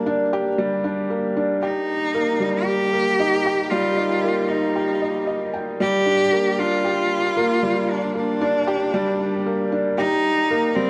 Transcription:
0.00 0.58 G3 medium
0.00 1.10 A#3 loud
0.00 0.06 D4 medium
0.00 0.33 G4 medium
0.06 0.21 D4 loud
0.33 0.48 G4 loud
0.58 0.83 G3 medium
0.84 0.99 D4 medium
1.10 1.35 A#3 medium
1.37 1.61 D4 medium
1.62 2.67 D#4 loud
1.62 1.87 G4 medium
2.14 2.29 A#3 medium
2.40 2.55 G3 medium
2.65 3.72 G4 loud
2.93 3.18 A#3 medium
3.20 3.34 D#4 loud
3.46 3.60 G4 loud
3.70 3.96 G3 loud
3.70 4.49 F4 loud
3.97 4.12 D#4 medium
4.24 4.48 A#3 medium
4.48 5.53 D#4 medium
4.48 4.75 D#4 medium
4.76 5.00 G4 medium
5.02 5.25 D#5 medium
5.27 5.52 D#5 medium
5.54 5.79 G5 medium
5.80 6.05 G3 loud
5.80 6.61 G4 loud
6.06 6.21 D4 medium
6.32 6.57 A#3 medium
6.59 6.83 D4 medium
6.59 7.92 F4 loud
6.85 7.09 G4 medium
7.37 7.52 A#3 loud
7.63 7.78 G3 medium
7.91 8.16 D4 loud
8.15 8.40 A#3 medium
8.15 9.68 D4 loud
8.41 8.56 D4 loud
8.67 8.82 G4 loud
8.94 9.18 G3 loud
9.20 9.34 D4 medium
9.46 9.70 A#3 medium
9.72 9.97 D4 medium
9.97 10.77 D#4 loud
9.97 10.23 G4 medium
10.51 10.65 A#3 loud
10.75 10.90 G3 medium
10.75 10.90 C4 loud

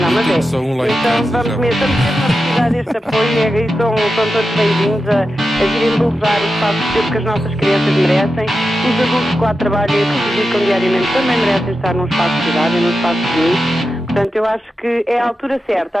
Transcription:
0.07 0.34 E2 medium
0.07 0.34 B2 loud
0.07 0.35 E3 loud
0.35 0.58 E2 medium
0.35 0.58 B2 medium
0.89 1.17 D3 medium
0.89 1.18 A3 medium
0.89 1.18 D4 loud
1.17 1.41 E2 medium
1.17 1.41 B2 medium
1.45 1.69 E2 medium
1.45 1.69 B2 medium
1.71 2.28 G2 loud
1.71 2.29 D3 loud
1.71 2.29 G3 loud
2.29 2.56 E2 medium
2.29 2.56 B2 loud
2.29 2.58 E3 loud
2.57 2.81 E2 medium
2.57 2.81 B2 medium
3.13 3.41 D3 loud
3.13 3.42 A3 loud
3.13 3.42 D4 loud
3.42 3.65 E2 medium
3.42 3.65 B2 medium
3.69 3.92 E2 medium
3.69 3.93 B2 medium
3.97 4.53 A2 loud
3.97 4.53 E3 loud
3.97 4.54 A3 loud
4.55 4.82 E2 medium
4.55 4.83 B2 loud
4.55 4.83 E3 loud
4.85 5.06 E2 medium
4.85 5.06 B2 medium
5.12 5.34 E2 medium
5.12 5.34 B2 medium
5.39 5.94 D3 medium
5.39 5.95 A3 loud
5.39 5.95 D4 medium
5.97 6.18 E2 medium
5.97 6.19 B2 medium
6.24 6.79 A2 medium
6.24 6.79 E3 loud
6.24 6.80 A3 loud
6.79 7.06 E2 medium
6.79 7.07 B2 loud
6.79 7.07 E3 loud
7.07 7.30 E2 medium
7.07 7.30 B2 medium
7.36 7.58 E2 medium
7.36 7.58 B2 medium
7.62 8.18 D3 medium
7.62 8.19 A3 medium
7.62 8.19 D4 loud
8.20 8.42 E2 medium
8.20 8.42 B2 medium
8.48 9.03 A2 loud
8.48 9.03 E3 loud
8.48 9.03 A3 loud
9.03 9.31 E2 medium
9.03 9.31 B2 loud
9.03 9.31 E3 loud
9.32 9.54 E2 medium
9.32 9.55 B2 medium
9.60 9.83 E2 medium
9.60 9.83 B2 medium
9.89 10.17 D3 medium
9.89 10.18 A3 medium
9.89 10.19 D4 loud
10.17 11.00 A#2 loud
10.17 11.00 F3 loud
10.17 11.01 A#3 loud
11.02 11.28 E2 medium
11.02 11.29 B2 medium
11.02 11.29 E3 medium
11.29 11.56 E2 medium
11.29 11.56 B2 loud
11.29 11.57 E3 loud
11.57 11.79 E2 medium
11.57 11.79 B2 medium
11.86 12.08 E2 medium
11.86 12.08 B2 medium
12.11 12.39 D3 medium
12.11 12.39 A3 medium
12.11 12.40 D4 medium
12.39 13.23 A#2 medium
12.39 13.24 F3 loud
12.39 13.24 A#3 loud
13.23 13.50 E2 medium
13.23 13.51 B2 medium
13.23 13.52 E3 medium
13.52 13.80 E2 medium
13.52 13.80 B2 loud
13.52 13.80 E3 loud
13.81 14.03 E2 medium
13.81 14.04 B2 medium
14.09 14.25 E2 medium
14.09 14.25 B2 medium

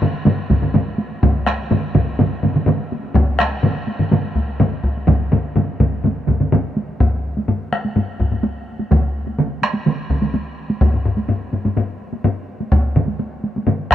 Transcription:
0.02 taiko low-mid medium
0.02 taiko mid medium
0.02 taiko high medium
0.14 taiko high soft
0.25 taiko low-mid medium
0.25 taiko mid loud
0.25 taiko high medium
0.38 taiko high soft
0.50 taiko medium
0.50 taiko low-mid medium
0.50 taiko mid medium
0.50 taiko high medium
0.62 taiko low-mid medium
0.62 taiko mid medium
0.62 taiko high soft
0.74 taiko low-mid loud
0.74 taiko mid loud
0.74 taiko high medium
0.87 taiko high soft
0.98 taiko high medium
1.11 taiko high soft
1.23 taiko medium
1.23 taiko low-mid medium
1.23 taiko mid loud
1.23 taiko high medium
1.35 taiko high soft
1.47 taiko rim medium
1.47 taiko high medium
1.58 taiko high soft
1.71 taiko low-mid loud
1.71 taiko mid medium
1.71 taiko high medium
1.95 taiko medium
1.95 taiko low-mid medium
1.95 taiko mid medium
1.95 taiko high medium
2.07 taiko high soft
2.19 taiko low-mid loud
2.19 taiko mid loud
2.19 taiko high medium
2.31 taiko high soft
2.43 taiko low-mid medium
2.43 taiko mid medium
2.43 taiko high medium
2.54 taiko low-mid medium
2.54 taiko mid medium
2.54 taiko high soft
2.66 taiko low-mid loud
2.66 taiko mid loud
2.66 taiko high medium
2.80 taiko high soft
2.92 taiko high medium
3.05 taiko high soft
3.14 taiko loud
3.14 taiko low-mid loud
3.14 taiko mid loud
3.14 taiko high medium
3.29 taiko high soft
3.39 taiko rim medium
3.39 taiko high soft
3.40 taiko rim medium
3.51 taiko high soft
3.63 taiko low-mid loud
3.63 taiko mid loud
3.63 taiko high medium
3.88 taiko high soft
3.99 taiko low-mid medium
3.99 taiko mid medium
3.99 taiko high soft
4.11 taiko low-mid medium
4.11 taiko mid loud
4.11 taiko high medium
4.24 taiko high soft
4.35 taiko medium
4.35 taiko high medium
4.49 taiko high soft
4.60 taiko low-mid loud
4.60 taiko mid loud
4.60 taiko high medium
4.73 taiko high soft
4.83 taiko medium
4.97 taiko high soft
5.07 taiko medium
5.07 taiko low-mid loud
5.07 taiko mid loud
5.07 taiko high medium
5.21 taiko high soft
5.32 taiko low-mid loud
5.32 taiko mid medium
5.32 taiko high medium
5.45 taiko high soft
5.56 taiko low-mid medium
5.56 taiko mid medium
5.56 taiko high medium
5.80 taiko medium
5.80 taiko low-mid loud
5.80 taiko mid loud
5.80 taiko high medium
5.93 taiko high soft
6.04 taiko low-mid medium
6.04 taiko mid medium
6.04 taiko high medium
6.17 taiko high soft
6.28 taiko medium
6.28 taiko low-mid medium
6.28 taiko mid medium
6.28 taiko high medium
6.40 taiko low-mid medium
6.40 taiko mid medium
6.40 taiko high soft
6.52 taiko low-mid loud
6.52 taiko mid medium
6.52 taiko high medium
6.64 taiko high soft
6.77 taiko high medium
6.89 taiko high soft
7.00 taiko medium
7.00 taiko low-mid medium
7.00 taiko high medium
7.37 taiko high medium
7.48 taiko low-mid medium
7.48 taiko high medium
7.72 taiko rim medium
7.72 taiko high soft
7.85 taiko high soft
7.96 taiko low-mid medium
7.96 taiko high medium
8.20 taiko medium
8.20 taiko low-mid medium
8.32 taiko low-mid medium
8.32 taiko high soft
8.44 taiko high medium
8.80 taiko high medium
8.91 taiko medium
8.91 taiko mid medium
8.91 taiko high medium
9.27 taiko high soft
9.39 taiko mid medium
9.39 taiko high medium
9.62 taiko rim medium
9.62 taiko high soft
9.74 taiko high medium
9.86 taiko mid medium
9.86 taiko high medium
10.10 taiko medium
10.10 taiko mid medium
10.22 taiko mid medium
10.22 taiko high medium
10.34 taiko high medium
10.70 taiko high medium
10.81 taiko medium
10.81 taiko low-mid medium
10.81 taiko high medium
10.94 taiko low-mid medium
11.05 taiko low-mid medium
11.17 taiko high medium
11.29 taiko low-mid medium
11.29 taiko high medium
11.53 taiko low-mid medium
11.53 taiko high soft
11.65 taiko low-mid medium
11.65 taiko high medium
11.77 taiko low-mid medium
11.77 taiko high medium
12.13 taiko high medium
12.24 taiko low-mid loud
12.24 taiko high medium
12.60 taiko high medium
12.72 taiko loud
12.72 taiko high medium
12.96 taiko low-mid loud
12.96 taiko mid medium
13.08 taiko high soft
13.20 taiko high medium
13.44 taiko high soft
13.56 taiko high medium
13.67 taiko low-mid loud
13.67 taiko mid medium
13.67 taiko high medium
13.91 taiko rim medium
13.91 taiko medium

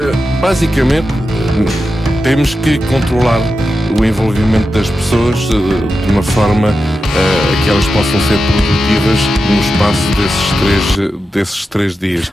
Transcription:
0.00 0.90 G3 medium
0.00 0.51 C4 medium
0.00 0.12 E4 medium
0.13 0.39 C2 medium
0.13 0.90 E4 medium
0.13 mid tom medium
0.51 0.91 G#1 medium
0.51 0.91 C4 medium
0.90 1.17 A1 medium
0.90 2.82 A2 medium
0.90 kick loud
0.90 floor tom medium
1.09 mid tom medium
1.28 1.54 A1 medium
1.28 2.43 A3 medium
1.48 floor tom medium
1.66 2.19 A1 medium
1.66 2.80 C4 medium
1.66 snare medium
2.05 3.18 E4 medium
2.05 floor tom medium
2.05 mid tom medium
2.44 2.70 A1 medium
2.44 3.98 A3 medium
2.44 kick loud
2.64 floor tom medium
2.81 3.08 A1 medium
2.81 3.57 C4 medium
3.02 floor tom medium
3.19 3.47 A1 medium
3.19 3.97 E4 medium
3.19 mid tom medium
3.58 3.85 A1 medium
3.58 3.97 C4 medium
3.96 4.24 F#1 medium
3.96 5.89 F#2 medium
3.96 kick loud
3.96 floor tom medium
4.17 mid tom medium
4.35 4.62 F#1 medium
4.35 5.50 A3 medium
4.56 floor tom medium
4.74 5.26 F#1 medium
4.74 5.88 C#4 medium
5.12 6.27 F#4 medium
5.12 floor tom medium
5.32 mid tom medium
5.51 5.78 F#1 medium
5.51 7.05 A3 medium
5.51 kick loud
5.71 floor tom medium
5.89 6.16 F#1 medium
5.89 6.65 C#4 medium
6.09 floor tom medium
6.28 6.55 F#1 medium
6.28 7.05 F#4 medium
6.28 snare medium
6.28 mid tom medium
6.66 6.93 D#2 medium
6.66 7.05 C#4 medium
7.04 7.33 C#2 medium
7.04 10.10 C#3 medium
7.04 8.98 C#3 medium
7.04 10.11 G#3 loud
7.04 10.57 C#4 medium
7.04 kick loud
7.04 floor tom medium
7.04 crash loud
7.43 7.71 C#2 medium
7.43 9.36 E3 medium
7.43 floor tom medium
7.43 mid tom medium
7.62 floor tom medium
7.82 8.10 C#2 medium
7.82 8.59 G#3 medium
7.82 kick loud
8.20 8.48 C#2 medium
8.20 10.95 C#4 medium
8.20 floor tom medium
8.58 8.86 C#2 medium
8.58 9.35 G#3 medium
8.58 kick loud
8.58 floor tom medium
8.97 9.25 C#2 medium
8.97 10.13 E4 medium
8.97 mid tom medium
9.35 9.63 G#1 medium
9.35 10.13 G#3 medium
9.35 kick loud
9.35 mid tom medium
9.75 10.02 F2 medium
9.75 10.13 E3 medium
9.75 floor tom medium
9.94 floor tom medium
9.94 mid tom medium
10.12 10.40 F#1 medium
10.12 10.95 F#2 medium
10.12 10.95 C#3 loud
10.12 10.95 F#3 medium
10.12 kick loud
10.12 floor tom medium
10.51 10.79 F#1 medium
10.51 10.95 C#3 medium
10.51 floor tom medium
10.51 mid tom medium
10.70 floor tom medium
10.89 10.95 F#2 medium
10.89 10.95 A#3 medium
10.89 kick loud

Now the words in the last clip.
basicamente eh, temos que controlar o envolvimento das pessoas eh, de uma forma eh, a que elas possam ser produtivas no espaço desses três, eh, desses três dias.